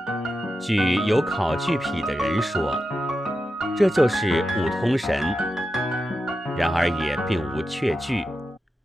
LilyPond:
<<
  \new Staff \with { instrumentName = "Upright piano" } { \time 2/4 \key fis \major \tempo 4 = 84 <fis'' fis'''>16 <eis'' eis'''>8. <fis'' fis'''>16 <dis'' dis'''>8 <eis'' cis''' eis'''>16~ | <eis'' cis''' eis'''>16 <cis'' cis'''>16 <eis'' eis'''>16 <dis'' dis'''>16 <cis'' cis'''>16 <dis'' dis'''>16 <eis'' eis'''>16 <dis'' dis'''>16~ | <dis'' dis'''>16 <cis'' cis'''>16 <dis'' dis'''>8 <eis'' cis''' eis'''>8 <fis'' fis'''>16 <gis'' gis'''>16~ | <gis'' gis'''>16 <gis'' gis'''>16 <ais'' ais'''>8. <gis'' gis'''>16 <fis'' fis'''>16 <gis'' gis'''>16 |
<gis'' gis'''>16 <fis'' fis'''>8 <eis'' cis''' eis'''>8 <dis'' dis'''>16 <eis'' eis'''>16 <gis'' gis'''>16 | <fis'' cis''' fis'''>2 | }
  \new Staff \with { instrumentName = "Upright piano" } { \time 2/4 \key fis \major ais,8 <fis ais cis'>8 ais,8 <fis ais cis'>8 | <cis eis'>8 <gis b cis'>8 gis,8 <gis b cis'>8 | <cis eis'>8 <gis b cis'>8 gis,8 <gis b cis'>8 | <fis, ais>8 <fis ais cis'>8 cis,8 <fis ais cis'>8 |
<b, dis'>8 <fis b dis'>8 <cis eis'>8 <cis b cis'>8 | <fis, ais>8 <cis ais cis'>8 cis,8 <cis ais cis'>8 | }
>>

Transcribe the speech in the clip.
据有考据癖的人说，这就是五通神。然而也并无确据。